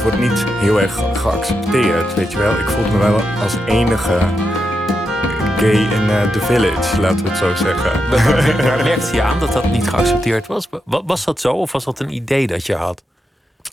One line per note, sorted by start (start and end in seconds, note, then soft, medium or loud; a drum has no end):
0.00 0.12 E3 medium
0.00 0.12 A#3 medium
0.00 0.13 C4 medium
0.00 0.29 C4 medium
0.00 0.13 E4 medium
0.00 0.16 E4 medium
0.00 0.16 G4 medium
0.12 0.92 A#1 medium
0.12 0.46 E3 medium
0.12 0.46 A#3 medium
0.12 0.47 C4 medium
0.12 0.47 E4 medium
0.12 0.32 G4 medium
0.12 0.32 C5 loud
0.12 high bongo medium
0.12 low bongo medium
0.12 high conga medium
0.12 short guiro medium
0.30 0.98 F4 medium
0.30 0.45 A#4 medium
0.30 0.98 A#4 loud
0.30 high conga medium
0.30 short guiro medium
0.46 0.79 F3 medium
0.46 0.80 A#3 medium
0.46 0.81 C4 medium
0.46 0.81 F4 medium
0.46 0.62 A#4 medium
0.46 high bongo medium
0.46 long guiro medium
0.46 claves medium
0.64 0.97 A#4 medium
0.64 high bongo soft
0.64 high conga soft
0.80 0.97 F3 medium
0.80 0.98 A#3 medium
0.80 0.98 C4 medium
0.80 0.97 F4 medium
0.80 high bongo medium
0.80 high conga medium
0.80 short guiro medium
0.97 1.29 C2 loud
0.97 1.14 A#3 medium
0.97 1.14 C4 medium
0.97 1.14 F4 medium
0.97 high bongo soft
0.97 high conga soft
0.97 short guiro medium
0.97 claves medium
1.15 1.31 G3 medium
1.15 muted steel-string acoustic guitar stroke medium
1.15 high bongo medium
1.15 high conga soft
1.15 long guiro medium
1.31 1.48 E2 medium
1.31 1.47 E3 medium
1.31 1.64 A#3 medium
1.31 1.48 A#3 medium
1.31 1.49 C4 medium
1.31 1.48 E4 medium
1.31 high bongo soft
1.31 high conga soft
1.49 2.28 F2 medium
1.49 1.82 E3 medium
1.49 1.83 A#3 soft
1.49 1.83 C4 medium
1.49 1.83 E4 medium
1.49 high bongo medium
1.49 low bongo medium
1.49 high conga medium
1.49 short guiro medium
1.49 claves medium
1.66 1.82 G#3 medium
1.66 2.15 F4 medium
1.66 2.14 G#4 loud
1.66 high conga medium
1.66 short guiro medium
1.82 2.16 C3 medium
1.82 2.15 F3 medium
1.82 2.16 G#3 medium
1.82 2.17 C4 medium
1.82 2.17 F4 medium
1.82 high bongo medium
1.82 high conga soft
1.82 long guiro medium
2.00 high bongo soft
2.00 high conga soft
2.00 claves medium
2.17 2.33 F3 medium
2.17 2.33 G#3 medium
2.17 2.33 C4 medium
2.17 2.33 F4 medium
2.17 2.32 F4 medium
2.17 high bongo medium
2.17 high conga loud
2.17 short guiro medium
2.33 2.81 C2 loud
2.33 2.51 F3 medium
2.33 2.51 G#3 medium
2.33 2.50 C4 medium
2.33 2.50 F4 medium
2.33 2.67 G4 medium
2.33 2.72 G4 loud
2.33 2.71 A#4 loud
2.33 high bongo soft
2.33 high conga soft
2.33 short guiro medium
2.51 muted steel-string acoustic guitar stroke medium
2.51 high bongo medium
2.51 high conga soft
2.51 low conga medium
2.51 long guiro medium
2.51 claves medium
2.68 2.84 E3 medium
2.68 2.84 A#3 medium
2.68 3.01 C4 medium
2.68 2.85 C4 medium
2.68 2.84 E4 medium
2.68 3.19 E4 medium
2.68 3.18 G4 medium
2.68 high bongo soft
2.68 high conga soft
2.68 low conga medium
2.84 3.64 A#1 medium
2.84 3.18 E3 soft
2.84 3.18 A#3 medium
2.84 3.19 C4 medium
2.84 3.19 E4 medium
2.84 high bongo medium
2.84 low bongo medium
2.84 high conga medium
2.84 short guiro medium
3.02 3.18 A#4 medium
3.02 high conga medium
3.02 short guiro medium
3.18 3.51 F3 medium
3.18 3.52 A#3 medium
3.18 3.35 C4 medium
3.18 3.53 C4 medium
3.18 3.53 F4 medium
3.18 3.35 G4 loud
3.18 3.35 A#4 medium
3.18 high bongo medium
3.18 high conga soft
3.18 long guiro medium
3.18 claves medium
3.36 3.71 C4 medium
3.36 3.72 F4 medium
3.36 3.69 A#4 medium
3.36 high bongo soft
3.36 high conga soft
3.53 3.69 F3 medium
3.53 3.70 A#3 medium
3.53 3.70 C4 medium
3.53 3.68 F4 medium
3.53 high bongo medium
3.53 high conga medium
3.53 short guiro medium
3.69 4.01 C2 loud
3.69 3.86 A#3 medium
3.69 3.87 A#3 medium
3.69 3.87 C4 medium
3.69 4.38 C4 medium
3.69 4.38 E4 medium
3.69 3.86 F4 medium
3.69 high bongo soft
3.69 high conga soft
3.69 short guiro medium
3.69 claves medium
3.87 4.03 G3 medium
3.87 muted steel-string acoustic guitar stroke medium
3.87 high bongo medium
3.87 high conga soft
3.87 long guiro medium
4.03 4.19 E2 medium
4.03 4.20 E3 medium
4.03 4.37 A#3 medium
4.03 4.20 A#3 medium
4.03 4.20 C4 medium
4.03 4.20 E4 medium
4.03 high bongo soft
4.03 high conga soft
4.20 5.00 F2 medium
4.20 4.54 E3 soft
4.20 4.54 A#3 soft
4.20 4.55 C4 medium
4.20 4.55 E4 medium
4.20 high bongo medium
4.20 low bongo medium
4.20 high conga medium
4.20 short guiro medium
4.20 claves medium
4.38 4.53 G#3 medium
4.38 5.02 F4 medium
4.38 5.02 G#4 loud
4.38 high conga medium
4.38 short guiro medium
4.55 4.88 C3 medium
4.55 4.88 F3 medium
4.55 4.88 G#3 medium
4.55 4.89 C4 medium
4.55 4.89 F4 medium
4.55 high bongo medium
4.72 high bongo soft
4.72 high conga soft
4.72 claves medium
4.89 5.05 F3 medium
4.89 5.05 G#3 medium
4.89 5.05 C4 medium
4.89 5.05 F4 medium
4.89 high bongo medium
4.89 high conga loud
5.05 5.53 C2 medium
5.05 5.23 F3 medium
5.05 5.23 G#3 medium
5.05 5.22 C4 medium
5.05 5.22 F4 medium
5.05 5.39 G4 medium
5.05 5.42 G4 medium
5.05 5.41 A#4 loud
5.05 high bongo soft
5.05 high conga soft
5.23 muted steel-string acoustic guitar stroke medium
5.23 high bongo medium
5.23 high conga soft
5.23 low conga medium
5.23 claves medium
5.39 5.55 E3 medium
5.39 5.55 A#3 medium
5.39 5.56 C4 medium
5.39 5.73 C4 medium
5.39 5.56 E4 medium
5.39 5.73 E4 medium
5.39 5.73 G4 loud
5.39 high bongo soft
5.39 high conga soft
5.39 low conga medium
5.56 6.36 A#1 medium
5.56 5.89 E3 medium
5.56 5.90 C4 medium
5.56 5.91 E4 medium
5.56 high bongo medium
5.56 low bongo medium
5.56 high conga medium
5.73 5.92 E4 medium
5.73 5.92 G4 loud
5.73 5.90 A#4 medium
5.73 high conga medium
5.90 6.22 F3 medium
5.90 6.23 A#3 medium
5.90 6.09 C4 medium
5.90 6.24 C4 medium
5.90 6.10 F4 loud
5.90 6.24 F4 medium
5.90 6.07 A#4 medium
5.90 high bongo medium
5.90 high conga soft
5.90 claves medium
6.08 6.43 C4 medium
6.08 6.45 G4 loud
6.08 6.41 A#4 medium
6.08 high bongo soft
6.08 high conga soft
6.24 6.40 F3 medium
6.24 6.41 A#3 medium
6.24 6.41 C4 medium
6.24 6.40 F4 medium
6.24 high bongo medium
6.24 high conga medium
6.41 6.73 C2 medium
6.41 6.58 A#3 medium
6.41 6.57 A#3 medium
6.41 6.57 C4 medium
6.41 6.58 C#4 medium
6.41 6.58 F4 medium
6.41 6.59 F4 medium
6.41 high bongo soft
6.41 high conga soft
6.41 claves medium
6.58 6.75 G3 medium
6.58 6.77 C4 medium
6.58 6.79 E4 loud
6.58 muted steel-string acoustic guitar stroke medium
6.58 high bongo medium
6.58 high conga soft
6.75 6.91 E2 medium
6.75 6.91 E3 medium
6.75 7.10 G3 medium
6.75 7.09 A#3 medium
6.75 6.92 A#3 medium
6.75 6.92 C4 medium
6.75 7.11 C4 medium
6.75 6.92 E4 medium
6.75 high bongo soft
6.75 high conga soft
6.92 7.72 F2 medium
6.92 7.26 E3 medium
6.92 7.26 A#3 medium
6.92 7.27 C4 medium
6.92 7.27 E4 medium
6.92 high bongo medium
6.92 low bongo medium
6.92 high conga medium
6.92 claves medium
7.10 7.26 G#3 medium
7.10 high conga medium
7.27 7.60 C3 medium
7.27 7.59 F3 medium
7.27 7.60 G#3 medium
7.27 7.63 C4 medium
7.27 7.61 C4 medium
7.27 7.61 F4 medium
7.27 7.64 F4 loud
7.27 high bongo medium
7.27 high conga soft
7.27 long guiro medium
7.44 high bongo soft
7.44 high conga soft
7.44 claves medium
7.60 7.77 F3 medium
7.60 7.77 G#3 medium
7.60 7.77 C4 medium
7.60 7.77 F4 medium
7.60 7.81 F4 medium
7.60 7.76 F4 medium
7.60 7.82 G#4 loud
7.60 high bongo medium
7.60 high conga loud
7.60 short guiro medium
7.77 8.25 C2 loud
7.77 7.94 F3 medium
7.77 7.94 G#3 medium
7.77 7.94 C4 medium
7.77 7.94 F4 medium
7.77 8.11 G4 medium
7.77 8.15 G4 medium
7.77 8.16 A#4 loud
7.77 high bongo soft
7.77 high conga soft
7.77 short guiro medium
7.94 muted steel-string acoustic guitar stroke medium
7.94 high bongo medium
7.94 high conga soft
7.94 low conga medium
7.94 long guiro medium
7.94 claves medium
8.11 8.27 E3 medium
8.11 8.28 A#3 medium
8.11 8.45 C4 medium
8.11 8.29 C4 medium
8.11 8.28 E4 medium
8.11 8.49 E4 medium
8.11 8.50 G4 medium
8.11 high bongo soft
8.11 high conga soft
8.28 9.07 A#1 medium
8.28 8.62 E3 soft
8.28 8.62 A#3 medium
8.28 8.63 C4 medium
8.28 high bongo medium
8.28 low bongo medium
8.28 high conga medium
8.28 short guiro medium
8.45 8.97 C4 medium
8.45 8.98 F4 loud
8.45 8.61 A#4 medium
8.45 high conga medium
8.45 short guiro medium
8.62 8.95 F3 medium
8.62 8.96 A#3 medium
8.62 8.96 C4 medium
8.62 8.97 F4 medium
8.62 8.78 A#4 medium
8.62 high bongo medium
8.62 high conga soft
8.62 long guiro medium
8.62 claves medium
8.79 9.12 A#4 medium
8.79 high bongo soft
8.79 high conga soft
8.96 9.13 F3 medium
8.96 9.13 A#3 medium
8.96 9.13 C4 medium
8.96 9.13 F4 medium
8.96 high bongo medium
8.96 high conga medium
8.96 short guiro medium
9.13 9.45 C2 loud
9.13 9.29 A#3 medium
9.13 9.30 A#3 medium
9.13 9.31 C4 medium
9.13 9.62 E4 medium
9.13 9.30 F4 medium
9.13 9.62 G4 medium
9.13 high bongo soft
9.13 high conga soft
9.13 short guiro medium
9.13 claves medium
9.30 9.47 G3 medium
9.30 muted steel-string acoustic guitar stroke medium
9.30 high bongo medium
9.30 high conga soft
9.30 long guiro medium
9.47 9.63 E2 medium
9.47 9.64 E3 medium
9.47 9.80 A#3 medium
9.47 9.64 A#3 medium
9.47 9.64 C4 medium
9.47 9.64 E4 medium
9.47 high bongo soft
9.47 high conga soft
9.64 9.94 F2 medium
9.64 9.98 E3 soft
9.64 9.99 A#3 medium
9.64 9.99 C4 medium
9.64 9.99 E4 medium
9.64 high bongo medium
9.64 low bongo medium
9.64 high conga medium
9.64 short guiro medium
9.64 claves medium
9.81 9.98 G#3 medium
9.81 high conga medium
9.81 short guiro medium
9.98 10.14 F1 loud
9.98 10.12 F2 medium
9.98 10.12 C3 medium
9.98 10.13 F3 medium
9.98 10.13 G#3 medium
9.98 10.14 C4 medium
9.98 10.13 C4 medium
9.98 10.14 F4 medium
9.98 10.15 F4 medium
9.98 10.13 F4 medium
9.98 10.14 C5 medium
9.98 10.15 F5 loud
9.98 low bongo loud
9.98 low conga loud
9.98 long guiro medium
9.98 claves loud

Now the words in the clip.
wordt niet heel erg geaccepteerd. Weet je wel, ik voelde me wel als enige gay in uh, the village, laten we het zo zeggen. Waar merkte je aan dat dat niet geaccepteerd was? Was dat zo of was dat een idee dat je had?